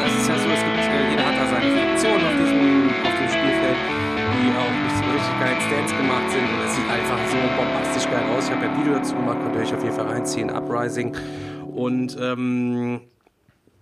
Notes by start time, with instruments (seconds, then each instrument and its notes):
0.02 fingered electric bass B1, overdriven electric guitar D3 B3
0.07 electric slide guitar A3
0.31 overdriven electric guitar D3 B3
0.35 electric slide guitar G#3
0.46 fingered electric bass A1, overdriven electric guitar A2 E3, electric slide guitar A3
0.74 fingered electric bass E2, overdriven electric guitar A2 E3, electric slide guitar A3
0.89 fingered electric bass E2, overdriven electric guitar A2 F#3
1.17 fingered electric bass C#2, overdriven electric guitar A2 F#3, electric slide guitar C4
1.32 fingered electric bass C#2, overdriven electric guitar A2 E3
1.60 overdriven electric guitar A2 E3, electric slide guitar C#4
1.74 fingered electric bass C#2, overdriven electric guitar A2 F#3, electric slide guitar E4
2.03 overdriven electric guitar A2 F#3, electric slide guitar E4
2.18 fingered electric bass E2, overdriven electric guitar A2 E3, electric slide guitar C#4
2.46 fingered electric bass G2, overdriven electric guitar A2 E3
2.61 fingered electric bass F#2, overdriven electric guitar A2 F#3
2.89 fingered electric bass G2, overdriven electric guitar A2 F#3
3.03 fingered electric bass F#2, overdriven electric guitar A2 E3, electric slide guitar F4
3.31 fingered electric bass C#2, overdriven electric guitar A2 E3, electric slide guitar E4
3.46 fingered electric bass C#2, overdriven electric guitar A2 F#3
3.74 overdriven electric guitar A2 F#3
3.89 fingered electric bass D2, overdriven electric guitar D3 A3
4.17 fingered electric bass A2, overdriven electric guitar D3 A3
4.31 fingered electric bass A2, overdriven electric guitar D3 B3
4.59 fingered electric bass A1, overdriven electric guitar D3 B3
4.74 fingered electric bass G1, overdriven electric guitar G2 D3
5.02 overdriven electric guitar G2 D3
5.16 fingered electric bass B1, overdriven electric guitar G2 E3
5.45 overdriven electric guitar G2 E3
5.59 fingered electric bass A1, overdriven electric guitar A2 E3
5.88 fingered electric bass G2, overdriven electric guitar A2 E3
6.02 fingered electric bass F#2, overdriven electric guitar A2 F#3
6.31 fingered electric bass G2, overdriven electric guitar A2 F#3
6.45 fingered electric bass F#2, overdriven electric guitar A2 E3
6.73 fingered electric bass C#2, overdriven electric guitar A2 E3
6.88 fingered electric bass C#2, overdriven electric guitar A2 F#3
7.17 overdriven electric guitar A2 F#3
7.30 fingered electric bass D2, overdriven electric guitar D3 F#3 C4 E4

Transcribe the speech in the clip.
Es ist ja so, es gibt, äh, jeder hat da seine Fraktion auf diesem, auf dem Spielfeld, die auch mit so richtig geilen Stands gemacht sind und es sieht einfach so bombastisch geil aus. Ich habe ja ein Video dazu gemacht, könnt ihr euch auf jeden Fall reinziehen, Uprising. Und ähm,